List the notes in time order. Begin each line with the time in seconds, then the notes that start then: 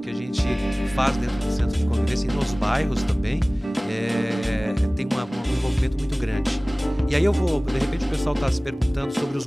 0.04 G3 A#3 D4 G4
0.38 G1 G3 A#3 D4 G4, kick, closed hi-hat, crash
0.58 closed hi-hat
0.72 closed hi-hat
0.91 G3 A#3 D4
0.95 G4
1.07 snare, closed hi-hat
1.27 snare
1.39 G3 A#3 D4 A4, closed hi-hat
1.59 kick
1.73 D2, closed hi-hat
1.90 G3 A#3, closed hi-hat
1.95 D4 G4
2.07 G1, closed hi-hat
2.29 snare
2.41 snare, closed hi-hat
2.62 snare
2.72 G3 A#3, closed hi-hat
2.77 D4 G4
2.97 snare
3.08 kick, closed hi-hat
3.42 G1, kick, closed hi-hat
3.61 G3 A#3 D4 G4
3.75 snare, closed hi-hat
4.08 G3 A#3 D4 A4, snare, closed hi-hat
4.30 snare
4.43 G1, closed hi-hat
4.61 G3 A#3
4.65 D4 G4
4.77 D2, kick, closed hi-hat
5.11 snare, closed hi-hat
5.32 snare
5.42 A#1 C4 D4, open hi-hat
5.46 D#4 G4
5.78 G1, kick, closed hi-hat
5.99 closed hi-hat
6.12 closed hi-hat
6.31 C4 D4 D#4 G4
6.45 snare, closed hi-hat
6.67 snare
6.78 C4 D4 D#4, closed hi-hat
6.82 A4
6.99 kick
7.13 D2, closed hi-hat
7.30 C4 D4, closed hi-hat
7.35 D#4 G4
7.47 G1, closed hi-hat
7.68 snare
7.80 snare, closed hi-hat
8.01 snare
8.11 C4 D4, closed hi-hat
8.17 F4 A4
8.35 snare
8.48 kick, closed hi-hat
8.82 G1, kick, closed hi-hat
9.00 C4 D4 F4 A4
9.15 snare, closed hi-hat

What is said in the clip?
que a gente faz dentro do centro de convivência e nos bairros também, é, tem uma, uma, um envolvimento muito grande. E aí eu vou, de repente o pessoal está se perguntando sobre os